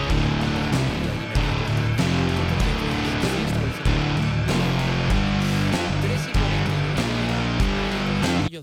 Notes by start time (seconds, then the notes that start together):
Already playing: C#4
0.10 D1 D2 A2 D3, kick, crash
0.41 crash
0.72 C2 C3 G3, snare, crash
0.88 D1 D2 A2
1.04 crash
1.35 D1 D2 A2 D3, kick, crash
1.65 D1 D2 A2, crash
1.97 F1 F2 C3 F3, snare, crash
2.29 crash
2.60 D1 D2 A2 D3, kick, crash
2.91 crash
3.22 C2 C3 G3, snare, crash
3.39 D1 D2 A2
3.55 crash
3.85 D1 D2 A2 D3, kick, crash
4.16 D1 D2 A2, crash
4.48 F1 F2 C3 F3, snare, crash
4.79 crash
5.10 G1 G2 D3 G3, kick, crash
5.42 crash
5.72 F2 F3 C4, snare, crash
5.88 G1 G2 D3
6.04 crash
6.34 G1 G2 D3 G3, kick, crash
6.65 G1 G2 D3, crash
6.97 A#1 A#2 F3 A#3, snare, crash
7.29 crash
7.60 G1 G2 D3 G3, kick, crash
7.91 crash
8.22 F2 F3 C4, snare, crash
8.38 G1 G2 D3